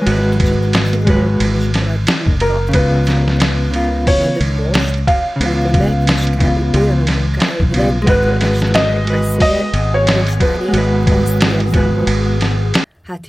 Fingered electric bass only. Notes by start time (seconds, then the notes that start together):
0.07 G#1
1.40 G#1
2.26 F#1
2.74 C#2
4.41 C#2
5.41 C#2
6.74 C#2
7.60 B1
8.07 G#1
9.73 G#1
10.73 G#1
12.07 G#1